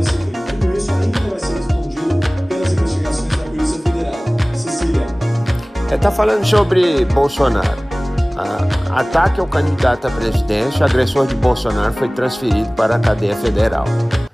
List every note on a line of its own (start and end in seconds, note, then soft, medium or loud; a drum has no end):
0.00 0.18 D#4 medium
0.00 0.18 D#5 medium
0.07 0.28 F#2 loud
0.07 0.23 A#3 medium
0.07 0.23 C#4 medium
0.07 0.23 F4 medium
0.07 0.23 F#4 medium
0.07 0.23 A#4 medium
0.07 kick loud
0.07 clap loud
0.07 closed hi-hat medium
0.07 tambourine medium
0.07 shaker medium
0.21 0.32 C#4 medium
0.21 shaker medium
0.34 0.50 A#3 medium
0.34 0.50 C#4 medium
0.34 0.50 F4 medium
0.34 0.47 F4 medium
0.34 0.50 F#4 medium
0.34 0.50 A#4 medium
0.34 0.46 F5 medium
0.34 muted clean electric guitar stroke medium
0.34 open hi-hat medium
0.34 tambourine soft
0.34 shaker medium
0.48 0.59 F#1 loud
0.48 0.59 C#4 medium
0.48 clap medium
0.48 shaker medium
0.61 0.77 A#3 loud
0.61 0.77 C#4 loud
0.61 0.77 F4 loud
0.61 0.77 F#4 loud
0.61 0.77 C#5 loud
0.61 muted clean electric guitar stroke medium
0.61 kick loud
0.61 closed hi-hat medium
0.61 shaker medium
0.75 0.85 F#1 loud
0.75 shaker medium
0.88 1.10 F#2 loud
0.88 1.04 A#3 medium
0.88 1.04 C#4 medium
0.88 0.99 D#4 medium
0.88 1.04 F4 medium
0.88 1.04 F#4 medium
0.88 1.04 A#4 loud
0.88 open hi-hat medium
0.88 tambourine medium
0.88 shaker medium
1.02 1.13 F4 medium
1.02 shaker medium
1.15 1.26 F#2 loud
1.15 1.31 A#3 loud
1.15 1.31 C#4 medium
1.15 1.26 C#4 loud
1.15 1.31 F4 medium
1.15 1.31 F#4 medium
1.15 1.31 C#5 loud
1.15 kick loud
1.15 clap loud
1.15 closed hi-hat medium
1.15 tambourine medium
1.15 shaker medium
1.29 muted clean electric guitar stroke soft
1.29 shaker soft
1.42 1.53 F#1 loud
1.42 1.86 A#3 loud
1.42 1.86 C#4 medium
1.42 1.86 D#4 medium
1.42 1.86 F#4 medium
1.42 1.86 A#4 loud
1.42 open hi-hat medium
1.42 tambourine medium
1.42 shaker medium
1.56 1.67 F1 medium
1.56 1.67 C#4 medium
1.56 shaker medium
1.69 1.91 F#1 loud
1.69 1.81 D#4 medium
1.69 1.82 F4 medium
1.69 1.81 F5 loud
1.69 kick loud
1.69 closed hi-hat medium
1.69 tambourine medium
1.69 shaker medium
1.83 shaker medium
1.96 2.12 A#3 medium
1.96 2.12 C#4 medium
1.96 2.12 D#4 medium
1.96 2.12 F#4 medium
1.96 2.12 G#4 medium
1.96 muted clean electric guitar stroke soft
1.96 open hi-hat medium
1.96 tambourine soft
1.96 shaker medium
2.10 2.21 F#2 medium
2.10 2.34 D#4 medium
2.10 2.21 F4 medium
2.10 2.34 D#5 medium
2.10 shaker medium
2.23 2.45 F#2 loud
2.23 2.39 A#3 medium
2.23 2.39 C#4 medium
2.23 2.39 D#4 medium
2.23 2.39 F#4 medium
2.23 2.39 A#4 medium
2.23 kick loud
2.23 clap loud
2.23 closed hi-hat medium
2.23 tambourine medium
2.23 shaker medium
2.37 2.48 C#4 medium
2.37 shaker medium
2.50 2.66 A#3 medium
2.50 2.66 C#4 medium
2.50 2.63 C#4 medium
2.50 2.66 D#4 medium
2.50 2.66 F#4 medium
2.50 2.66 A#4 medium
2.50 2.63 C#5 medium
2.50 muted clean electric guitar stroke medium
2.50 open hi-hat medium
2.50 tambourine soft
2.50 shaker medium
2.64 2.75 F#2 medium
2.64 2.75 A#3 medium
2.64 clap medium
2.64 shaker medium
2.77 2.88 G#3 medium
2.77 2.93 A#3 loud
2.77 2.93 C#4 loud
2.77 2.93 D#4 loud
2.77 2.93 F#4 loud
2.77 2.93 A#4 loud
2.77 kick loud
2.77 closed hi-hat medium
2.77 shaker medium
2.91 3.02 F#2 loud
2.91 muted clean electric guitar stroke soft
2.91 shaker medium
3.04 3.15 G#1 medium
3.04 3.20 A#3 loud
3.04 3.20 C#4 medium
3.04 3.20 D#4 medium
3.04 3.20 F#4 medium
3.04 3.20 A#4 loud
3.04 open hi-hat medium
3.04 tambourine medium
3.04 shaker medium
3.18 3.29 F#1 medium
3.18 3.29 A#3 medium
3.18 shaker medium
3.31 3.53 F1 medium
3.31 3.47 A#3 medium
3.31 3.47 C#4 medium
3.31 3.47 D#4 medium
3.31 3.47 F#4 medium
3.31 3.47 A#4 loud
3.31 muted clean electric guitar stroke soft
3.31 kick loud
3.31 clap loud
3.31 closed hi-hat medium
3.31 tambourine medium
3.31 shaker medium
3.45 3.56 A#3 medium
3.45 shaker soft
3.58 3.69 G#1 loud
3.58 3.74 A#3 medium
3.58 3.74 C#4 medium
3.58 3.70 C#4 medium
3.58 3.74 D#4 medium
3.58 3.74 F#4 medium
3.58 3.74 A#4 loud
3.58 open hi-hat medium
3.58 tambourine medium
3.58 shaker medium
3.73 shaker medium
3.85 4.07 A#1 loud
3.85 7.87 G#3 medium
3.85 4.01 A#3 loud
3.85 7.87 A#3 medium
3.85 4.01 C#4 medium
3.85 11.39 C#4 medium
3.85 4.01 F4 medium
3.85 3.98 F4 medium
3.85 4.01 G#4 medium
3.85 4.01 A#4 loud
3.85 3.98 F5 loud
3.85 kick loud
3.85 closed hi-hat medium
3.85 tambourine medium
3.85 shaker medium
4.00 muted clean electric guitar stroke soft
4.00 shaker medium
4.13 4.28 A#3 medium
4.13 4.28 C#4 medium
4.13 4.24 D#4 medium
4.13 4.28 F4 medium
4.13 4.29 G#4 medium
4.13 4.29 C#5 medium
4.13 open hi-hat medium
4.13 tambourine soft
4.13 shaker medium
4.26 4.37 A#2 loud
4.26 4.51 D#4 medium
4.26 4.37 F4 medium
4.26 4.50 D#5 medium
4.26 shaker medium
4.40 4.61 A#2 loud
4.40 4.55 A#3 medium
4.40 4.55 C#4 medium
4.40 4.55 F4 medium
4.40 4.55 G#4 medium
4.40 4.56 C5 medium
4.40 kick loud
4.40 clap loud
4.40 closed hi-hat medium
4.40 tambourine medium
4.40 shaker medium
4.53 4.64 C#4 medium
4.53 shaker medium
4.67 4.82 A#3 medium
4.67 4.82 C#4 medium
4.67 4.82 F4 medium
4.67 4.80 F4 medium
4.67 4.83 G#4 medium
4.67 4.83 A#4 medium
4.67 4.79 F5 medium
4.67 muted clean electric guitar stroke soft
4.67 open hi-hat medium
4.67 tambourine soft
4.67 shaker medium
4.80 4.91 A#1 medium
4.80 4.91 C#4 medium
4.80 clap medium
4.80 shaker medium
4.94 5.09 A#3 loud
4.94 5.09 C#4 loud
4.94 5.10 F4 loud
4.94 5.10 G#4 loud
4.94 5.10 A#4 loud
4.94 muted clean electric guitar stroke soft
4.94 kick loud
4.94 closed hi-hat medium
4.94 tambourine soft
4.94 shaker medium
5.07 5.18 A#1 loud
5.07 shaker medium
5.21 5.42 A#2 loud
5.21 5.36 A#3 loud
5.21 5.37 C#4 medium
5.21 5.32 D#4 medium
5.21 5.37 F4 medium
5.21 5.37 G#4 medium
5.21 5.37 C#5 loud
5.21 open hi-hat medium
5.21 tambourine medium
5.21 shaker medium
5.35 5.45 F4 medium
5.35 shaker medium
5.48 5.59 A#2 loud
5.48 5.63 A#3 loud
5.48 5.64 C#4 medium
5.48 5.59 C#4 medium
5.48 5.64 F4 medium
5.48 5.64 G#4 medium
5.48 5.64 C5 loud
5.48 kick loud
5.48 clap loud
5.48 closed hi-hat medium
5.48 tambourine medium
5.48 shaker medium
5.62 muted clean electric guitar stroke soft
5.62 shaker soft
5.75 5.86 A#1 loud
5.75 5.91 A#3 medium
5.75 5.91 C#4 medium
5.75 5.91 F4 medium
5.75 5.91 G#4 medium
5.75 5.91 A#4 loud
5.75 open hi-hat medium
5.75 tambourine medium
5.75 shaker medium
5.88 5.99 G#1 medium
5.88 5.99 C#4 medium
5.88 shaker medium
6.02 6.23 A#1 loud
6.02 6.17 A#3 loud
6.02 6.13 A#3 medium
6.02 6.17 C#4 medium
6.02 6.18 F4 medium
6.02 6.14 F4 medium
6.02 6.18 G#4 medium
6.02 6.18 C5 loud
6.02 6.14 F5 loud
6.02 kick loud
6.02 closed hi-hat medium
6.02 tambourine medium
6.02 shaker medium
6.16 shaker medium
6.29 6.44 A#3 medium
6.29 6.45 C#4 medium
6.29 6.45 F4 medium
6.29 6.45 G#4 medium
6.29 6.45 A#4 medium
6.29 muted clean electric guitar stroke soft
6.29 open hi-hat medium
6.29 tambourine soft
6.29 shaker medium
6.42 6.53 A#2 loud
6.42 6.67 D#4 medium
6.42 6.53 F4 medium
6.42 6.67 D#5 medium
6.42 shaker medium
6.56 6.77 A#2 loud
6.56 6.71 A#3 medium
6.56 6.72 C#4 medium
6.56 6.72 F4 medium
6.56 6.72 G#4 medium
6.56 6.72 C#5 medium
6.56 kick loud
6.56 clap loud
6.56 closed hi-hat medium
6.56 tambourine medium
6.56 shaker medium
6.69 6.80 C#4 medium
6.69 shaker medium
6.83 6.98 A#3 medium
6.83 6.99 C#4 medium
6.83 6.96 C#4 medium
6.83 6.99 F4 medium
6.83 6.99 G#4 medium
6.83 6.99 A#4 medium
6.83 6.95 C#5 medium
6.83 muted clean electric guitar stroke medium
6.83 open hi-hat medium
6.83 tambourine soft
6.83 shaker medium
6.96 7.07 A#1 medium
6.96 7.07 C#4 medium
6.96 clap medium
6.96 shaker medium
7.10 7.25 A#3 loud
7.10 7.26 C#4 loud
7.10 7.21 D#4 medium
7.10 7.26 F4 loud
7.10 7.26 G#4 loud
7.10 7.26 A#4 loud
7.10 kick loud
7.10 closed hi-hat medium
7.10 tambourine soft
7.10 shaker medium
7.24 muted clean electric guitar stroke soft
7.24 shaker medium
7.37 7.59 A#1 medium
7.37 7.52 A#3 medium
7.37 7.53 C#4 medium
7.37 7.52 F4 medium
7.37 7.53 G#4 medium
7.37 7.53 A#4 loud
7.37 open hi-hat medium
7.37 tambourine medium
7.37 shaker medium
7.51 7.61 F4 medium
7.51 shaker medium
7.63 7.85 G#1 medium
7.63 7.79 A#3 loud
7.63 7.80 C#4 medium
7.63 7.80 F4 medium
7.63 7.80 G#4 medium
7.63 7.80 C#5 loud
7.63 muted clean electric guitar stroke medium
7.63 kick loud
7.63 clap loud
7.63 closed hi-hat medium
7.63 tambourine medium
7.63 shaker medium
7.78 7.88 C#4 medium
7.78 shaker soft
7.91 8.34 F#1 loud
7.91 11.39 F#3 medium
7.91 8.34 A#3 loud
7.91 8.02 A#3 medium
7.91 8.34 C#4 medium
7.91 8.34 F4 medium
7.91 8.34 F#4 medium
7.91 10.05 G#4 medium
7.91 8.34 A#4 loud
7.91 10.05 A#4 medium
7.91 10.05 F5 medium
7.91 open hi-hat medium
7.91 tambourine medium
7.91 shaker medium
8.05 shaker medium
8.18 8.31 F4 medium
8.18 8.30 F5 loud
8.18 kick loud
8.18 closed hi-hat medium
8.18 tambourine medium
8.18 shaker medium
8.31 muted clean electric guitar stroke soft
8.31 shaker medium
8.45 8.61 A#3 medium
8.45 8.61 C#4 medium
8.45 8.56 D#4 medium
8.45 8.61 F4 medium
8.45 8.61 F#4 medium
8.45 8.61 A#4 medium
8.45 open hi-hat medium
8.45 tambourine soft
8.45 shaker medium
8.58 8.69 F#2 loud
8.58 8.83 D#4 medium
8.58 8.70 F4 medium
8.58 8.83 D#5 medium
8.58 shaker medium
8.72 8.93 F#2 loud
8.72 8.88 A#3 medium
8.72 8.88 C#4 medium
8.72 8.88 F4 medium
8.72 8.88 F#4 medium
8.72 8.88 A#4 medium
8.72 kick loud
8.72 clap loud
8.72 closed hi-hat medium
8.72 tambourine medium
8.72 shaker medium
8.85 8.97 C#4 medium
8.85 shaker medium
8.99 9.15 A#3 medium
8.99 9.15 C#4 medium
8.99 9.15 F4 medium
8.99 9.12 F4 medium
8.99 9.15 F#4 medium
8.99 9.15 A#4 medium
8.99 9.11 F5 medium
8.99 muted clean electric guitar stroke soft
8.99 open hi-hat medium
8.99 tambourine soft
8.99 shaker medium
9.12 9.23 F#1 medium
9.12 9.23 C#4 medium
9.12 clap medium
9.12 shaker medium
9.26 9.42 A#3 loud
9.26 9.42 C#4 loud
9.26 9.42 F4 loud
9.26 9.42 F#4 loud
9.26 9.42 A#4 loud
9.26 muted clean electric guitar stroke soft
9.26 kick loud
9.26 closed hi-hat medium
9.26 tambourine soft
9.26 shaker medium
9.40 9.50 F#1 loud
9.40 shaker medium
9.53 9.74 F#2 loud
9.53 9.69 A#3 loud
9.53 9.69 C#4 medium
9.53 9.64 D#4 medium
9.53 9.69 F4 medium
9.53 9.69 F#4 medium
9.53 9.69 C5 loud
9.53 open hi-hat medium
9.53 tambourine medium
9.53 shaker medium
9.67 9.77 F4 medium
9.67 shaker medium
9.80 9.91 F#2 loud
9.80 9.96 A#3 medium
9.80 9.91 C#4 loud
9.80 9.96 C#4 medium
9.80 9.96 F4 medium
9.80 9.96 F#4 medium
9.80 9.96 A#4 loud
9.80 kick loud
9.80 clap loud
9.80 closed hi-hat medium
9.80 tambourine medium
9.80 shaker medium
9.94 muted clean electric guitar stroke soft
9.94 shaker soft
10.07 10.18 F#1 loud
10.07 10.50 A#3 medium
10.07 10.50 C#4 medium
10.07 11.41 D#4 medium
10.07 10.51 D#4 medium
10.07 10.51 F#4 medium
10.07 10.51 A#4 loud
10.07 open hi-hat medium
10.07 tambourine medium
10.07 shaker medium
10.21 10.32 F1 medium
10.21 10.32 C#4 medium
10.21 shaker medium
10.34 10.56 F#1 loud
10.34 10.45 D#4 medium
10.34 10.47 F4 medium
10.34 10.46 F5 loud
10.34 kick loud
10.34 closed hi-hat medium
10.34 tambourine medium
10.34 shaker medium
10.48 shaker medium
10.61 10.77 A#3 medium
10.61 10.77 C#4 medium
10.61 10.77 D#4 medium
10.61 10.77 F#4 medium
10.61 10.77 A#4 medium
10.61 muted clean electric guitar stroke soft
10.61 open hi-hat medium
10.61 tambourine soft
10.61 shaker medium
10.75 10.86 F#2 loud
10.75 10.86 C#4 medium
10.75 10.99 D#4 medium
10.75 10.99 D#5 medium
10.75 shaker medium
10.88 11.10 F#2 loud
10.88 11.04 A#3 medium
10.88 11.04 C#4 medium
10.88 11.04 D#4 medium
10.88 11.04 F#4 medium
10.88 11.04 A#4 medium
10.88 kick loud
10.88 clap loud
10.88 closed hi-hat medium
10.88 tambourine medium
10.88 shaker medium
11.02 11.13 A#3 medium
11.02 shaker medium
11.15 11.31 A#3 medium
11.15 11.31 C#4 medium
11.15 11.28 C#4 medium
11.15 11.31 D#4 medium
11.15 11.31 F#4 medium
11.15 11.31 G#4 medium
11.15 11.28 C#5 medium
11.15 muted clean electric guitar stroke medium
11.15 open hi-hat medium
11.15 tambourine soft
11.15 shaker medium
11.29 11.40 F#1 medium
11.29 11.40 C#4 medium
11.29 clap medium
11.29 shaker medium
11.42 11.64 G#1 loud
11.42 12.49 G#3 medium
11.42 11.58 G#3 loud
11.42 12.49 C4 medium
11.42 11.53 C4 medium
11.42 11.58 C4 loud
11.42 11.58 D#4 loud
11.42 12.49 F#4 medium
11.42 11.58 F#4 loud
11.42 11.58 G#4 loud
11.42 kick loud
11.42 closed hi-hat medium
11.42 tambourine soft
11.42 shaker medium
11.56 muted clean electric guitar stroke soft
11.56 shaker soft
11.70 11.91 G#1 loud
11.70 11.85 G#3 loud
11.70 11.85 C4 medium
11.70 11.85 D#4 medium
11.70 11.85 F#4 medium
11.70 11.85 G#4 loud
11.70 open hi-hat medium
11.70 tambourine medium
11.70 shaker medium
11.83 11.94 G#3 medium
11.83 shaker medium
11.96 12.12 G#3 loud
11.96 12.12 C4 medium
11.96 12.12 D#4 medium
11.96 12.12 F#4 medium
11.96 12.12 A#4 loud
12.23 12.39 G#3 medium
12.23 12.39 C4 medium
12.23 12.39 D#4 medium
12.23 12.39 F#4 medium
12.23 12.39 G#4 loud
12.50 12.72 A#1 loud
12.50 12.66 G#3 loud
12.50 14.28 G#3 medium
12.50 14.28 A#3 medium
12.50 12.66 A#3 medium
12.50 14.28 C#4 medium
12.50 12.66 C#4 medium
12.50 12.66 F4 medium
12.50 12.63 F4 medium
12.50 12.66 G#4 loud
12.50 12.63 F5 loud
12.50 kick loud
12.50 closed hi-hat medium
12.50 tambourine medium
12.50 shaker medium
12.64 muted clean electric guitar stroke soft
12.64 shaker medium
12.77 12.93 G#3 medium
12.77 12.93 A#3 medium
12.77 12.93 C#4 medium
12.77 12.88 D#4 medium
12.77 12.93 F4 medium
12.77 12.93 G#4 medium
12.77 open hi-hat medium
12.77 tambourine soft
12.77 shaker medium
12.91 13.02 A#2 loud
12.91 13.16 D#4 medium
12.91 13.02 F4 medium
12.91 13.15 D#5 medium
12.91 shaker medium
13.04 13.26 A#2 loud
13.04 13.20 G#3 medium
13.04 13.20 A#3 medium
13.04 13.20 C#4 medium
13.04 13.20 F4 medium
13.04 13.20 G#4 medium
13.04 kick loud
13.04 clap loud
13.04 closed hi-hat medium
13.04 tambourine medium
13.04 shaker medium
13.18 13.29 C#4 medium
13.18 shaker medium
13.31 13.47 G#3 medium
13.31 13.47 A#3 medium
13.31 13.47 C#4 medium
13.31 13.47 F4 medium
13.31 13.44 F4 medium
13.31 13.47 G#4 medium
13.31 13.44 F5 medium
13.31 muted clean electric guitar stroke soft
13.31 open hi-hat medium
13.31 shaker medium
13.45 13.56 A#1 medium
13.45 13.56 C#4 medium
13.45 clap medium
13.45 shaker medium
13.59 13.74 G#3 loud
13.59 13.74 A#3 loud
13.59 13.74 C#4 loud
13.59 13.74 F4 loud
13.59 13.75 G#4 loud
13.59 muted clean electric guitar stroke soft
13.59 kick loud
13.59 closed hi-hat medium
13.59 tambourine soft
13.59 shaker medium
13.72 13.83 A#1 loud
13.72 shaker medium
13.86 14.07 A#2 loud
13.86 14.01 G#3 loud
13.86 14.01 A#3 medium
13.86 14.01 C#4 medium
13.86 13.97 D#4 medium
13.86 14.01 F4 medium
13.86 14.02 G#4 loud
13.86 open hi-hat medium
13.86 tambourine medium
13.86 shaker medium
13.99 14.10 F4 medium
13.99 shaker medium
14.12 14.23 A#2 loud
14.12 14.28 G#3 loud
14.12 14.28 A#3 medium
14.12 14.28 C#4 medium
14.12 14.24 C#4 medium
14.12 14.28 F4 medium
14.12 14.28 G#4 loud
14.12 kick loud
14.12 clap loud
14.12 closed hi-hat medium
14.12 tambourine medium
14.12 shaker medium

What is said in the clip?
esse crime. Tudo isso ainda vai ser respondido pelas investigações da Polícia Federal. Cecília. É, tá falando sobre Bolsonaro. Ataque ao candidato à presidência, agressor de Bolsonaro foi transferido para a cadeia federal.